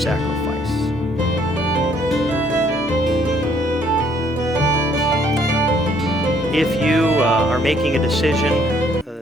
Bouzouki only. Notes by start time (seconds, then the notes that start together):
1.19 C4
1.38 A3
1.57 D4
1.76 C4
1.93 B3
2.13 C4
2.31 E4
2.50 E4
2.89 C4
3.25 C4
3.43 B3
3.81 A3
3.98 B3
4.36 B3
4.55 D4
4.74 E4
4.93 D4
5.12 F4
5.37 F4
5.49 D4
5.68 C4
5.86 A3
6.24 C4
6.44 B3
6.63 C4
6.82 E4
7.01 E4
7.20 D4
7.39 C4
7.77 C4
7.94 B3
8.13 A3
8.32 D4
8.51 C4
8.70 B3
8.93 B3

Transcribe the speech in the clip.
sacrifice. If you uh, are making a decision uh,